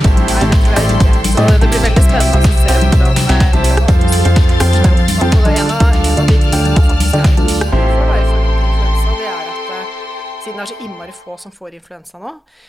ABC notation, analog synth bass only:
X:1
M:4/4
L:1/16
Q:"Swing 16ths" 1/4=125
K:Am
V:1 name="Analog synth bass" clef=bass
A,,,3 A,,,3 A,,,2 A,,,3 A,,2 A,,,3 | C,,3 C,,3 C,,2 C,,3 C,,2 C,,3 | F,,3 F,,3 F,,2 F,,3 F,,2 D,,3 | D,,3 D,,3 D,,2 D,,3 D,,2 D,,3 |
A,,,12 z4 | z16 |]